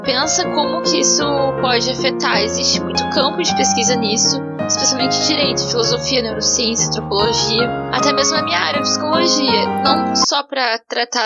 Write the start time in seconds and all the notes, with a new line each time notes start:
0.04 A#1 C#5
0.23 F5
0.43 F3 A#3 F4 C#5
0.64 C5
0.84 F3 A#3 F4 C5
1.19 C#2 A#4
1.38 C5
1.58 F3 A#3 F4 A#4
1.98 F3 A#3 F4
2.32 F2 C#5
2.73 F3 G#3 F4
2.95 G#5
3.16 F3 G#3 F4
3.48 G2 G5
3.86 D#3 C#4 A#4
4.24 D#3 C#4 A#4
4.59 G#2 D#5
4.77 G#5
4.99 D#3 C4 G#4 F5
5.21 D#5
5.40 C#2 F3 G#3 G#4 C#5
5.84 D#2 C#5
6.29 D#3 G#3 G#4 C5
6.78 D#2 D#3 A#3 G4
7.19 C#2 A#4 A#5
7.38 G#4 G#5
7.59 G#3 C#4 G#4 F5 F6
7.98 G#3 C#4 G#4 D#5 D#6
8.17 C#5 C#6
8.35 G#2 D#5 D#6
8.74 G#3 C4 G#4 D#5 D#6
9.13 G#3 C4 G#4 C5 C6
9.48 G2 A#4 A#5
9.65 G4 G5
9.85 A#3 C4 E4 E5 E6